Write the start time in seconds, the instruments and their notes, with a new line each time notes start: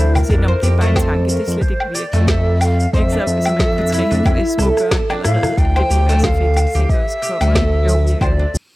Already playing: analog synth bass D2, oud E4, ney C5
0.15 ney A#4, cajon bass, cabasa, low woodblock
0.30 analog synth bass F2, oud D4, kick, cabasa
0.48 oud C5
0.62 analog synth bass F2, oud G4, cajon slap, cabasa
0.81 oud A3, cabasa
0.96 ney A4, oud C5, kick, snare, cabasa, low woodblock
1.28 ney A#4, cabasa
1.48 analog synth bass F2, cabasa
1.61 ney C5, kick, cabasa
1.80 low woodblock
1.94 oud G4, ney D5, cabasa
2.13 analog synth bass F2, oud A3, cabasa
2.27 oud A4, ney E5, kick, snare, cabasa
2.61 ney G5, cabasa, low woodblock
2.65 ney F5
2.80 cabasa
2.93 analog synth bass F2, oud C5, ney E5, kick, cabasa
3.12 oud D4
3.27 analog synth bass F2, cajon slap, cabasa
3.45 cabasa, low woodblock
3.59 oud A4, kick, snare, cabasa
3.78 oud D4
3.92 oud E4, cabasa
4.11 analog synth bass F2, oud D4, cajon bass, cabasa
4.25 analog synth bass F2, oud E4, kick, cajon slap, cabasa, low woodblock
4.58 analog synth bass C2, oud A4, cajon bass, cross-stick, cabasa
4.77 cross-stick, cajon slap, cabasa
4.91 oud A4, kick, cross-stick, snare, cabasa
5.10 oud D4, cross-stick, low woodblock
5.24 analog synth bass A2, oud E4, ney F5, cross-stick, cabasa
5.43 cajon bass, cross-stick, cabasa
5.57 analog synth bass D2, oud D4, ney G5, kick, cabasa
5.76 oud C5, low woodblock
5.90 analog synth bass D2, oud G4, cajon slap, cabasa
6.09 oud A3, cabasa
6.23 oud A4, ney F5, kick, snare, cabasa
6.56 cabasa, low woodblock
6.75 analog synth bass D2, oud G4, cabasa
6.89 ney E5, kick, cabasa
7.22 oud G4, cabasa
7.41 analog synth bass D2, oud A3, cabasa, low woodblock
7.55 oud A4, kick, snare, cabasa
7.89 cabasa
8.07 cabasa
8.21 analog synth bass D2, oud C5, ney D5, kick, cabasa, low woodblock
8.39 oud D4
8.54 analog synth bass D2